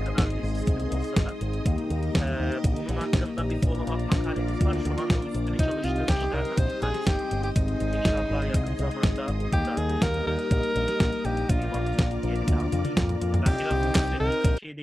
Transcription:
Already playing: G#1 C4 D#4 G#4 D#5 C6 D#6
0.06 closed hi-hat
0.18 G#1, kick, snare, closed hi-hat
0.30 closed hi-hat
0.43 G#1 C4 D#4 G#4 D#5
0.55 closed hi-hat
0.67 C2, kick, closed hi-hat
0.80 closed hi-hat
0.92 C2, closed hi-hat
1.04 closed hi-hat
1.16 G#1, kick, snare, closed hi-hat
1.29 closed hi-hat
1.41 G#1, closed hi-hat
1.53 closed hi-hat
1.66 D#2 A#3 D#4 G4 D#5 A#5, kick, closed hi-hat
1.78 closed hi-hat
1.90 D#2, closed hi-hat
2.03 closed hi-hat
2.15 D#2, kick, snare, closed hi-hat
2.27 closed hi-hat
2.40 D#2 A#3 D#4 G4 D#5
2.52 closed hi-hat
2.64 A#1, kick, closed hi-hat
2.76 closed hi-hat
2.89 A#1, closed hi-hat
3.01 snare, closed hi-hat
3.13 A#1, kick, snare, closed hi-hat
3.26 closed hi-hat
3.38 A#1, closed hi-hat
3.50 closed hi-hat
3.62 A#1 A#3 D4 F4 D5 D6, kick, closed hi-hat
3.75 closed hi-hat
3.87 A#1, closed hi-hat
3.99 closed hi-hat
4.12 A#1, kick, snare, closed hi-hat
4.24 closed hi-hat
4.36 A#1 A#3 D4 F4 D5, closed hi-hat
4.48 closed hi-hat
4.61 D2, kick, closed hi-hat
4.73 closed hi-hat
4.85 D2, closed hi-hat
4.98 snare, closed hi-hat
5.10 A#1, kick, snare, closed hi-hat
5.22 closed hi-hat
5.34 A#1, closed hi-hat
5.47 closed hi-hat
5.59 C2 C4 D#4 G4 D#5 C6 D#6, kick, closed hi-hat
5.71 closed hi-hat
5.84 C2 F4, closed hi-hat
5.96 closed hi-hat
6.08 C2 G4, kick, snare, closed hi-hat
6.20 closed hi-hat
6.33 C2 C4 D#4 G4 A#4 D#5
6.45 closed hi-hat
6.57 A#1 C5, kick, closed hi-hat
6.70 closed hi-hat
6.82 A#1 G#4, closed hi-hat
6.94 snare, closed hi-hat
7.07 G1 G4, kick, snare, closed hi-hat
7.19 closed hi-hat
7.31 G1, closed hi-hat
7.43 G4, closed hi-hat
7.56 G#1 C4 D#4 G#4 D#5, kick, closed hi-hat
7.68 closed hi-hat
7.80 G#1, closed hi-hat
7.93 closed hi-hat
8.05 G#1, kick, snare, closed hi-hat
8.17 closed hi-hat
8.30 G#1 C4 D#4 G#4 D#5
8.42 closed hi-hat
8.54 C2, kick, closed hi-hat
8.67 closed hi-hat
8.79 C2, closed hi-hat
8.91 closed hi-hat
9.03 G#1, kick, snare, closed hi-hat
9.16 closed hi-hat
9.28 G#1, closed hi-hat
9.40 closed hi-hat
9.52 D#2 A#3 D#4 G4 D#5 A#5, kick, closed hi-hat
9.65 closed hi-hat
9.77 D#2 G#4, closed hi-hat
9.89 closed hi-hat
10.02 D#2 A#4, kick, snare, closed hi-hat
10.14 closed hi-hat
10.26 D#2 A#3 D#4 G4 A#4 D#5
10.39 closed hi-hat
10.51 A#1, kick, closed hi-hat
10.63 closed hi-hat
10.76 A#1, closed hi-hat
10.88 snare, closed hi-hat
11.00 A#1, kick, snare, closed hi-hat
11.12 closed hi-hat
11.25 A#1 G4, closed hi-hat
11.37 closed hi-hat
11.49 A#1 A#3 D4 F4 D5 D6, kick, closed hi-hat
11.62 closed hi-hat
11.74 A#1, closed hi-hat
11.86 closed hi-hat
11.98 A#1, kick, snare, closed hi-hat
12.11 closed hi-hat
12.23 A#1 A#3 D4 F4 D5, closed hi-hat
12.36 closed hi-hat
12.48 D2, kick, closed hi-hat
12.60 closed hi-hat
12.72 F2, closed hi-hat, high tom
12.85 closed hi-hat, high tom
12.97 F2, kick, snare, closed hi-hat, mid tom
13.09 closed hi-hat, mid tom
13.22 F2, closed hi-hat
13.34 closed hi-hat, mid tom
13.46 C2 C4 D#4 G4 C5 D#5 G5 D#6, kick, closed hi-hat, crash
13.58 closed hi-hat
13.71 C2, closed hi-hat
13.83 closed hi-hat
13.95 C2, kick, snare, clap, closed hi-hat
14.07 closed hi-hat
14.20 C2 C4 D#4 G4 A#4 D#5
14.32 closed hi-hat
14.44 A#1, kick, closed hi-hat

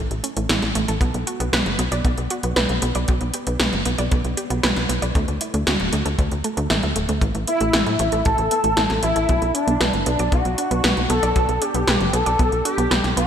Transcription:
0.11 A1, closed hi-hat
0.24 C#4, closed hi-hat
0.37 A1 A3, closed hi-hat
0.49 A1 E4, snare, closed hi-hat
0.62 A1, snare, closed hi-hat
0.75 A1 A3, closed hi-hat
0.88 A1 A4, closed hi-hat
1.01 B1 B3, kick, closed hi-hat
1.14 B1, closed hi-hat
1.27 F#4, closed hi-hat
1.40 B1 B3, closed hi-hat
1.53 B1 B4, snare, closed hi-hat
1.66 F#1, closed hi-hat
1.79 B1 B3, closed hi-hat
1.92 B1 D5, closed hi-hat
2.05 B1 B3, kick, closed hi-hat
2.18 B1, closed hi-hat
2.30 F#4, closed hi-hat
2.43 B1 B3, closed hi-hat
2.56 B1 B4, snare, closed hi-hat
2.69 B1, closed hi-hat
2.82 B1 B3, closed hi-hat
2.95 B1 D5, closed hi-hat
3.08 B1 B3, kick, closed hi-hat
3.21 B1, closed hi-hat
3.34 G4, closed hi-hat
3.47 B1 B3, closed hi-hat
3.60 B1 B4, snare, closed hi-hat
3.73 F#1, closed hi-hat
3.85 B1 B3, closed hi-hat
3.98 B1 D5, closed hi-hat
4.11 B1 B3, kick, closed hi-hat
4.25 B1, closed hi-hat
4.37 G4, closed hi-hat
4.50 B1 B3, closed hi-hat
4.63 B1 B4, snare, closed hi-hat
4.76 B1, snare, closed hi-hat
4.89 B1 B3, closed hi-hat
5.02 B1 D5, closed hi-hat
5.15 D2 A3, kick, closed hi-hat
5.28 D2, closed hi-hat
5.41 E4, closed hi-hat
5.54 D2 A3, closed hi-hat
5.67 D2 F#4, snare, closed hi-hat
5.80 D1, closed hi-hat
5.93 D2 A3, closed hi-hat
6.06 D2 A4, closed hi-hat
6.19 D2 A3, kick, closed hi-hat
6.31 D2, closed hi-hat
6.44 A3, closed hi-hat
6.57 D2 A3, closed hi-hat
6.70 A1 E5, snare, closed hi-hat
6.83 D2 E4, closed hi-hat
6.96 D1 A3, closed hi-hat
7.09 D2 A3, closed hi-hat
7.21 A1 A3, kick, closed hi-hat
7.35 A1, closed hi-hat
7.47 B3 E4, closed hi-hat
7.61 A1 A3, closed hi-hat
7.73 A1 E4, snare, closed hi-hat
7.86 A2, closed hi-hat
7.99 A1 A3 E4, closed hi-hat
8.12 A1 A4, closed hi-hat
8.25 A1 A3 A4, kick, closed hi-hat
8.38 A1, closed hi-hat
8.51 B3, closed hi-hat
8.64 A1 A3, closed hi-hat
8.77 A1 E4, snare, closed hi-hat
8.90 A1, snare, closed hi-hat
9.03 A1 A3 E4, closed hi-hat
9.16 A1 A4, closed hi-hat
9.29 B1 B3, kick, closed hi-hat
9.42 B1, closed hi-hat
9.54 D4, closed hi-hat
9.67 B1 B3, closed hi-hat
9.80 B1 B4, snare, closed hi-hat
9.93 F#1, closed hi-hat
10.06 B1 B3 D4, closed hi-hat
10.19 B1 D5, closed hi-hat
10.32 B1 B3 F#4, kick, closed hi-hat
10.45 B1, closed hi-hat
10.58 D4, closed hi-hat
10.71 B1 B3, closed hi-hat
10.84 B1 B4, snare, closed hi-hat
10.97 B1, closed hi-hat
11.10 B1 B3 A4, closed hi-hat
11.23 B1 D5, closed hi-hat
11.36 B1 B3, kick, closed hi-hat
11.49 B1, closed hi-hat
11.62 D4 G4, closed hi-hat
11.74 B1 B3, closed hi-hat
11.87 B1 B4, snare, closed hi-hat
12.00 F#1, closed hi-hat
12.13 B1 B3 A4, closed hi-hat
12.26 B1 D5, closed hi-hat
12.39 B1 B3, kick, closed hi-hat
12.52 B1, closed hi-hat
12.65 D4 G4, closed hi-hat
12.78 B1 B3, closed hi-hat
12.91 B1 B4, snare, closed hi-hat
13.04 B1, snare, closed hi-hat
13.16 B1 B3 F#4, closed hi-hat

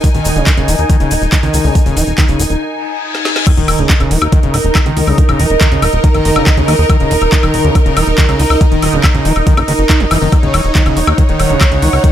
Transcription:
Already playing: D#4 A#4 D#5 G#5
0.04 D#3, kick, closed hi-hat, shaker
0.15 D#1 D#3, closed hi-hat, shaker
0.25 D#1, open hi-hat, shaker
0.36 D#1 C#3, closed hi-hat, shaker
0.46 D#3, kick, clap, closed hi-hat, shaker
0.57 D#1 C#3, closed hi-hat, shaker
0.68 D#1 E3, open hi-hat, shaker
0.78 D#2, closed hi-hat, shaker
0.90 D#3, kick, closed hi-hat, shaker
1.00 D#1 C#3, closed hi-hat, shaker
1.11 D#1 D#3, open hi-hat, shaker
1.22 D#1, closed hi-hat, shaker
1.32 D#3, kick, clap, closed hi-hat, shaker
1.43 C#2 D#3, closed hi-hat, shaker
1.54 C#2, open hi-hat, shaker
1.64 C#2 C#3, shaker
1.75 D#3, kick, closed hi-hat, shaker
1.86 D#1 C#3, closed hi-hat, shaker
1.97 D#1 E3, open hi-hat, shaker
2.07 D#1, closed hi-hat, shaker
2.18 D#3, kick, clap, closed hi-hat, shaker
2.28 D#1 C#3, closed hi-hat, shaker
2.40 D#1 D#3, open hi-hat, shaker
2.50 D#1, closed hi-hat, shaker
2.61 reverse cymbal
3.15 snare
3.25 snare
3.36 snare
3.47 D#3 D#4 D#5, kick, closed hi-hat, crash, sub drop, high woodblock
3.54 D#1 D#3 A#4, closed hi-hat
3.68 D#1, open hi-hat, high woodblock
3.79 D#1 C#3, closed hi-hat
3.90 D#3, kick, clap, closed hi-hat
4.00 D#1 C#3, closed hi-hat, high woodblock
4.11 D#1 E3, open hi-hat
4.22 D#2, closed hi-hat, high woodblock
4.32 D#3, kick, closed hi-hat
4.43 D#1 C#3, closed hi-hat
4.54 D#1 D#3, open hi-hat, high woodblock
4.65 D#1, closed hi-hat
4.75 D#3, kick, clap, closed hi-hat, high woodblock
4.86 C#2 D#3, closed hi-hat
4.97 C#2, open hi-hat
5.07 C#2 C#3, high woodblock
5.18 D#3, kick, closed hi-hat
5.29 D#1 C#3, closed hi-hat, high woodblock
5.39 D#1 E3, open hi-hat
5.50 D#1, closed hi-hat
5.61 D#3, kick, clap, closed hi-hat, high woodblock
5.72 D#1 C#3, closed hi-hat
5.82 D#1 D#3, open hi-hat, high woodblock
5.93 D#1, closed hi-hat
6.04 D#3, kick, closed hi-hat
6.14 F#1 D#3, closed hi-hat, high woodblock
6.25 F#1, open hi-hat
6.36 F#1 C#3, closed hi-hat, high woodblock
6.47 D#3, kick, clap, closed hi-hat
6.57 D#2 C#3, closed hi-hat
6.68 D#2 E3, open hi-hat, high woodblock
6.79 D#2
6.90 D#3, kick, closed hi-hat, high woodblock
7.00 D#1 C#3, closed hi-hat
7.11 D#1 D#3, open hi-hat
7.22 D#1, closed hi-hat, high woodblock
7.32 D#3, kick, clap, closed hi-hat
7.43 D#1 D#3, closed hi-hat, high woodblock
7.54 D#1, open hi-hat
7.64 D#2 C#3, closed hi-hat
7.75 D#3, kick, closed hi-hat, high woodblock
7.86 D#1 C#3, closed hi-hat
7.97 D#1 E3, open hi-hat, high woodblock
8.07 D#1, closed hi-hat
8.18 D#3, kick, clap, closed hi-hat
8.29 C#2 C#3, closed hi-hat, high woodblock
8.40 C#2 D#3, open hi-hat
8.50 C#2, high woodblock
8.61 D#3, kick, closed hi-hat
8.72 D#1 D#3, closed hi-hat
8.82 D#1, open hi-hat, high woodblock
8.93 D#1 C#3, closed hi-hat
9.04 D#3, kick, clap, closed hi-hat, high woodblock
9.15 D#1 C#3, closed hi-hat
9.25 D#1 E3, open hi-hat
9.36 D#1, closed hi-hat, high woodblock
9.47 D#3, kick, closed hi-hat
9.57 F#1 C#3, closed hi-hat, high woodblock
9.68 F#1 D#3, open hi-hat
9.79 F#1, closed hi-hat
9.90 D#4, kick, clap, closed hi-hat, high woodblock
10.00 F#1 E3, closed hi-hat
10.11 F#1 E3, open hi-hat, high woodblock
10.22 F#1 D#3
10.32 D#3 F#5, kick, closed hi-hat, high woodblock
10.40 D#1 C#3 C#5, closed hi-hat
10.54 D#1 E3, open hi-hat, high woodblock
10.65 D#1, closed hi-hat
10.75 D#3, kick, clap, closed hi-hat
10.86 D#1 C#3, closed hi-hat, high woodblock
10.97 D#1 D#3, open hi-hat
11.07 D#2, closed hi-hat, high woodblock
11.18 D#3, kick, closed hi-hat
11.29 D#1 D#3, closed hi-hat
11.40 D#1, open hi-hat, high woodblock
11.50 D#1 C#3, closed hi-hat
11.61 D#3, kick, clap, closed hi-hat, high woodblock
11.72 C#2 C#3, closed hi-hat
11.82 C#2 E3, open hi-hat
11.93 C#2, high woodblock
12.04 D#3, kick, closed hi-hat

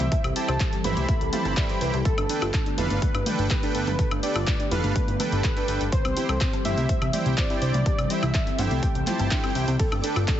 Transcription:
Already playing: E3 G3 C4 E5
0.00 C2 C4, closed hi-hat, mid tom, high conga
0.12 A4 E5, kick, closed hi-hat, high woodblock
0.24 C2 G4, closed hi-hat, high woodblock
0.36 E4 G4 C5 G5 A5, open hi-hat
0.48 C2 C5, closed hi-hat, high woodblock
0.60 G4, kick, clap, closed hi-hat, high woodblock
0.73 G4, closed hi-hat
0.84 G1 E4 G4 B4 C5 E5 B5, mid tom, open hi-hat
0.97 C2 G4, closed hi-hat, high conga
1.09 E5, kick, closed hi-hat, high woodblock
1.21 C2 G4, closed hi-hat
1.33 E4 G4 C5 F5 A5 B5, mid tom, open hi-hat, high conga
1.45 G1 G4, closed hi-hat, high woodblock
1.57 E4 G4 C5 D5 E5, kick, clap, closed hi-hat
1.69 E4 G4 C5 G5, closed hi-hat
1.81 C2 E4 G4 B4 C5 G5, open hi-hat
1.94 C2 G4, closed hi-hat, high woodblock
2.05 D3 A3 B3 G4 A4, kick, closed hi-hat
2.18 G1 D4, closed hi-hat, high woodblock
2.29 D4 A4 B4 G5, open hi-hat
2.42 G1 F4, closed hi-hat, high woodblock
2.54 D4, kick, clap, closed hi-hat, high woodblock
2.66 D4, closed hi-hat
2.78 F1 D4 E4 A4 B4 F5, mid tom, open hi-hat
2.90 G1 D4, closed hi-hat, high conga
3.02 A4, kick, closed hi-hat, high woodblock
3.15 G1 D4, closed hi-hat, high woodblock
3.26 D4 A4 B4 G5, mid tom, open hi-hat, high conga
3.39 G1 D4, closed hi-hat
3.50 A4 B4, kick, clap, closed hi-hat, high woodblock
3.63 D4 A4 B4 G5, closed hi-hat
3.75 G1 D4 A4 B4 G5, open hi-hat
3.87 G1 D4, closed hi-hat, mid tom, high conga, high woodblock
3.99 A4, kick, closed hi-hat
4.11 G1 D4, closed hi-hat, high woodblock
4.23 D4 A4 B4 D5 G5, open hi-hat
4.36 G1 F4, closed hi-hat, high woodblock
4.47 D4, kick, clap, closed hi-hat
4.60 D4, closed hi-hat
4.71 F1 D4 E4 A4 B4 F5, mid tom, open hi-hat
4.84 G1 D4, closed hi-hat, high conga, high woodblock
4.96 A4, kick, closed hi-hat
5.08 G1 D4, closed hi-hat
5.20 D4 A4 B4 G5, mid tom, open hi-hat, high conga, high woodblock
5.32 G1 D4, closed hi-hat
5.44 A4, kick, clap, closed hi-hat
5.57 D4 A4 B4 G5, closed hi-hat
5.68 G1 D4 A4 B4 G5, open hi-hat, high woodblock
5.81 G1 D4, closed hi-hat
5.92 E3 G3 C4 C5, kick, closed hi-hat
6.05 C2 C4, closed hi-hat, high woodblock
6.17 C4 E4 G4 C5 G5, open hi-hat, high woodblock
6.29 C2 A4, closed hi-hat, high woodblock
6.41 C4, kick, clap, closed hi-hat
6.53 C4, closed hi-hat, high woodblock
6.65 G1 E4 G4 C5 E5, mid tom, open hi-hat
6.77 C2 C4, closed hi-hat, high conga
6.89 C5, kick, closed hi-hat
7.02 C2 C4, closed hi-hat, high woodblock
7.13 E4 G4 C5 D5 G5, mid tom, open hi-hat, high conga
7.26 C2 C4, closed hi-hat
7.37 C5 D5, kick, clap, closed hi-hat
7.50 C4 E4 G4 C5 G5, closed hi-hat, high woodblock
7.62 C2 E4 G4 C5 G5, open hi-hat
7.74 C2 C4, closed hi-hat, mid tom, high conga
7.86 G4 A4, kick, closed hi-hat, high woodblock
7.98 C2 C4, closed hi-hat, high woodblock
8.10 C4 E4 G4 C5 E5 G5, open hi-hat
8.23 C2 E4, closed hi-hat, high woodblock
8.34 C4, kick, clap, closed hi-hat, high woodblock
8.47 C4, closed hi-hat
8.58 G1 D4 E4 G4 C5 E5 G5, mid tom, open hi-hat
8.71 C2 C4, closed hi-hat, high conga
8.83 G4, kick, closed hi-hat, high woodblock
8.95 C2 C4, closed hi-hat
9.07 E4 F4 G4 C5 G5 A5, clap, mid tom, open hi-hat, high conga
9.19 G1 C4, closed hi-hat, high woodblock
9.31 D4 E4 G4 C5 E5, kick, clap, closed hi-hat
9.44 C4 E4 G4 C5 G5, closed hi-hat, high woodblock
9.55 C2 C4 E4 G4 C5 G5, open hi-hat
9.68 C2 C4, closed hi-hat, high woodblock
9.79 D3 A3 B3 G4 A4 D5 D6, kick, closed hi-hat, ride
9.92 G1 D4, closed hi-hat, high woodblock
10.04 D4 A4 B4 G5, open hi-hat
10.16 G1 F4, closed hi-hat, high woodblock
10.28 D4, kick, clap, closed hi-hat, ride, high woodblock

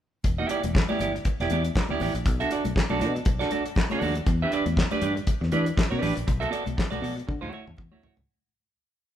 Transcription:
0.24 E1, muted clean electric guitar stroke, kick, closed hi-hat, muted conga
0.38 B3 E4 G4 E5
0.49 B3 E4 G4 D5, closed hi-hat, muted conga
0.64 E1, muted clean electric guitar stroke, closed hi-hat, high conga
0.74 muted clean electric guitar stroke, kick, snare, clap, muted conga
0.89 B3 E4 G4 D5, high conga
0.99 G1 B3 E4 G4 D5, closed hi-hat, muted conga, low conga
1.15 muted clean electric guitar stroke, closed hi-hat
1.25 muted clean electric guitar stroke, kick, closed hi-hat, muted conga
1.40 E1 B3 E4 G4 D5, snare, closed hi-hat
1.50 E2 B3 E4 G4 D5, closed hi-hat, high conga
1.65 muted clean electric guitar stroke, closed hi-hat
1.75 muted clean electric guitar stroke, kick, snare, clap, muted conga
1.89 D2 B3 E4 G4 D5, high conga
2.00 A1 B3 E4 G4 D5, open hi-hat, muted conga, low conga
2.15 A#1, muted clean electric guitar stroke, closed hi-hat
2.25 B1, muted clean electric guitar stroke, kick, closed hi-hat, muted conga
2.40 D4 F#4 A4 E5, closed hi-hat
2.51 D4 F#4 A4 D5, closed hi-hat, muted conga
2.65 B1, muted clean electric guitar stroke, closed hi-hat, high conga
2.76 muted clean electric guitar stroke, kick, snare, clap
2.90 B1 D4 F#4 A4 D5, high conga
3.00 B2 D4 F#4 A4 D5, closed hi-hat, muted conga, low conga
3.16 muted clean electric guitar stroke, closed hi-hat
3.25 B1, muted clean electric guitar stroke, kick, closed hi-hat, muted conga
3.39 D4 F#4 A4 D5, snare, closed hi-hat
3.51 D4 F#4 A4 D5, closed hi-hat, high conga
3.66 muted clean electric guitar stroke, closed hi-hat
3.75 muted clean electric guitar stroke, kick, snare, clap, muted conga
3.90 D4 F#4 A4 D5, closed hi-hat, high conga
4.01 D#2 D4 F#4 A4 D5, open hi-hat, low conga
4.15 muted clean electric guitar stroke, closed hi-hat
4.26 E2, muted clean electric guitar stroke, kick, closed hi-hat
4.42 D4 G4 B4 E5
4.52 D4 G4 B4 D5, closed hi-hat
4.66 E2, muted clean electric guitar stroke, closed hi-hat, high conga
4.77 muted clean electric guitar stroke, kick, snare, clap
4.91 D4 G4 B4 D5, closed hi-hat, high conga
5.02 G2 D4 G4 B4 D5, closed hi-hat, muted conga, low conga
5.16 muted clean electric guitar stroke, closed hi-hat
5.27 kick, closed hi-hat, muted conga
5.41 E2, muted clean electric guitar stroke, snare
5.52 E3 D4 G4 B4 D5, closed hi-hat, muted conga, high conga
5.66 muted clean electric guitar stroke, closed hi-hat
5.77 muted clean electric guitar stroke, kick, snare, clap
5.91 B2 D4 G4 B4 D5, high conga
6.02 A1 D4 G4 B4 D5, open hi-hat, muted conga, low conga
6.17 A#1, muted clean electric guitar stroke, closed hi-hat
6.26 B1, muted clean electric guitar stroke, kick, closed hi-hat, muted conga
6.40 B3 F#4 A4 E5, closed hi-hat
6.51 B3 F#4 A4 D5, closed hi-hat, muted conga
6.66 B1, muted clean electric guitar stroke, closed hi-hat, high conga
6.77 muted clean electric guitar stroke, kick, snare, clap
6.91 B1 B3 F#4 A4 D5, closed hi-hat, high conga
7.01 B2 B3 F#4 A4 D5, open hi-hat, low conga
7.16 muted clean electric guitar stroke, closed hi-hat
7.27 D3, muted clean electric guitar stroke, kick, high tom
7.41 D2 A3 E4 F#4 C#5, high tom
7.52 A3 E4 F#4 C#5, muted conga, high conga
7.67 E2, muted clean electric guitar stroke, mid tom
7.77 E2, muted clean electric guitar stroke, kick, mid tom, muted conga
7.91 D2 A3 E4 F#4 C#5, high conga
8.03 A3 E4 F#4 C#5, floor tom, low conga
8.16 C#2, muted clean electric guitar stroke, floor tom

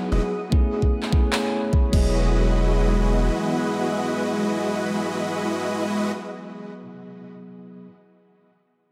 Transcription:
Already playing: F#3 B3 D#4 E4 G#4 F#5 D#6
0.12 E1 G#3 E4 F#4 B4 D#5
0.32 A3 C#5 G#5 B5
0.50 A3 B3 C#4 E4 G#4, kick
0.82 kick
1.03 clap
1.10 A3 B3 C#4 E4 G#4, kick
1.33 clap
1.73 kick
1.90 E1 E3 F#3 G#3 B3 E4 F#4 G#4 B4 D#5 F#5, kick, crash
1.94 E4 G#4

